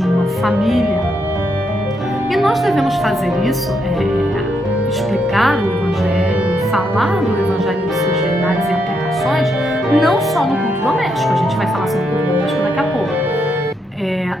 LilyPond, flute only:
\new Staff \with { instrumentName = "Flute" } { \time 3/4 \key c \minor \tempo 4 = 92 bes'8 c''16 d''16 ees''8 f''16 ees''16 d''8 ees''16 c''16 | g''8 f''4 ees''16 d''16 c''8 ees''16 c''16 | g'8 aes'16 bes'16 c''8 d''16 c''16 bes'8 bes'16 g'16 | des''8 b'4 a'16 aes'16 g'8 bes'16 g'16 |
\key g \minor c''8 d''16 ees''16 f''8 g''16 f''16 ees''8 d''16 ees''16 | d''8 ees''16 f''16 g''8 a''16 g''16 a''8 bes''16 a''16 | a'8 bes'16 c''16 d''8 ees''16 d''16 c''16 bes'8 a'16 | }